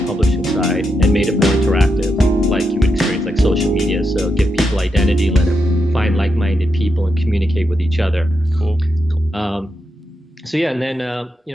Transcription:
0.00 0.20 F#3 loud
0.00 0.21 A#3 medium
0.00 0.21 C4 loud
0.00 0.22 C#4 loud
0.00 0.22 F4 loud
0.07 closed hi-hat soft
0.23 1.20 C#2 medium
0.23 kick medium
0.23 closed hi-hat medium
0.44 0.93 F#3 medium
0.44 0.93 A#3 medium
0.44 0.94 C4 medium
0.44 0.95 C#4 medium
0.44 snare soft
0.44 closed hi-hat soft
0.48 0.95 D#4 medium
0.63 closed hi-hat medium
0.84 closed hi-hat soft
1.00 1.40 F#3 medium
1.00 1.39 A#3 medium
1.00 1.41 C4 medium
1.00 1.42 C#4 medium
1.00 kick medium
1.00 closed hi-hat medium
1.05 1.42 G#4 medium
1.23 closed hi-hat soft
1.39 2.08 G#3 medium
1.39 2.09 A#3 medium
1.39 2.09 D4 medium
1.39 2.10 E4 medium
1.39 finger snap medium
1.39 snare loud
1.39 closed hi-hat medium
1.43 1.83 C2 medium
1.43 2.10 G4 medium
1.63 closed hi-hat soft
1.81 2.12 G1 medium
1.81 kick medium
1.81 closed hi-hat medium
2.03 closed hi-hat soft
2.19 2.52 F1 loud
2.19 3.21 G#3 loud
2.19 3.22 A#3 medium
2.19 3.22 C4 medium
2.19 3.23 D#4 medium
2.19 kick medium
2.19 closed hi-hat medium
2.23 3.23 F4 loud
2.43 closed hi-hat soft
2.60 closed hi-hat soft
2.82 2.96 F1 medium
2.82 kick medium
2.82 closed hi-hat soft
2.99 finger snap medium
2.99 snare medium
2.99 closed hi-hat medium
3.38 4.36 G#1 medium
3.38 3.57 G#3 medium
3.38 3.57 A#3 medium
3.38 3.57 C4 medium
3.38 3.58 D#4 medium
3.38 kick medium
3.38 closed hi-hat soft
3.42 3.59 G#4 medium
3.59 4.56 G#3 medium
3.59 4.57 A#3 medium
3.59 4.57 C4 medium
3.59 4.58 D#4 medium
3.59 closed hi-hat soft
3.64 4.59 G#4 medium
3.79 closed hi-hat medium
4.18 closed hi-hat medium
4.39 kick medium
4.39 closed hi-hat soft
4.58 4.89 A#1 medium
4.58 finger snap medium
4.58 snare medium
4.58 closed hi-hat medium
4.79 closed hi-hat soft
4.95 5.28 D2 medium
4.95 5.28 F#3 medium
4.95 5.30 G#3 medium
4.95 5.31 C4 medium
4.95 5.31 D4 medium
4.95 kick medium
4.95 snare soft
4.95 closed hi-hat medium
4.99 5.32 F4 medium
5.18 closed hi-hat soft
5.29 9.66 F#3 medium
5.29 9.70 A#3 medium
5.36 9.28 D#2 medium
5.36 9.75 C4 medium
5.36 kick medium
5.36 ride medium
5.42 9.79 C#4 medium
5.47 9.83 F4 medium

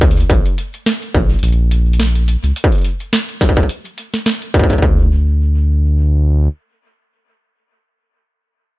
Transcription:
0.00 0.24 D2 loud
0.00 kick loud
0.00 closed hi-hat medium
0.11 closed hi-hat medium
0.17 closed hi-hat soft
0.20 closed hi-hat soft
0.30 0.41 A#1 medium
0.30 kick loud
0.30 closed hi-hat medium
0.46 closed hi-hat soft
0.58 closed hi-hat medium
0.74 closed hi-hat soft
0.86 snare loud
0.86 closed hi-hat medium
1.02 closed hi-hat soft
1.15 1.36 A#1 medium
1.15 kick medium
1.15 closed hi-hat soft
1.31 closed hi-hat soft
1.34 closed hi-hat soft
1.39 2.36 A#1 loud
1.39 closed hi-hat soft
1.43 closed hi-hat medium
1.48 closed hi-hat soft
1.52 closed hi-hat soft
1.71 closed hi-hat medium
1.93 closed hi-hat soft
2.00 snare loud
2.00 closed hi-hat medium
2.15 closed hi-hat soft
2.28 closed hi-hat medium
2.44 2.53 C#2 medium
2.44 closed hi-hat soft
2.56 closed hi-hat medium
2.64 kick loud
2.72 closed hi-hat soft
2.75 closed hi-hat soft
2.78 closed hi-hat soft
2.81 closed hi-hat soft
2.85 closed hi-hat medium
3.00 closed hi-hat soft
3.13 snare loud
3.29 closed hi-hat soft
3.41 kick medium
3.41 snare medium
3.41 closed hi-hat soft
3.49 kick medium
3.57 kick loud
3.57 closed hi-hat soft
3.63 kick soft
3.69 closed hi-hat medium
3.85 closed hi-hat soft
3.98 closed hi-hat medium
4.14 snare medium
4.26 snare loud
4.26 closed hi-hat medium
4.42 closed hi-hat soft
4.54 kick loud
4.54 closed hi-hat medium
4.59 kick medium
4.64 kick medium
4.70 kick medium
4.70 closed hi-hat soft
4.73 kick soft
4.78 kick soft
4.82 6.48 D2 medium
4.82 kick loud

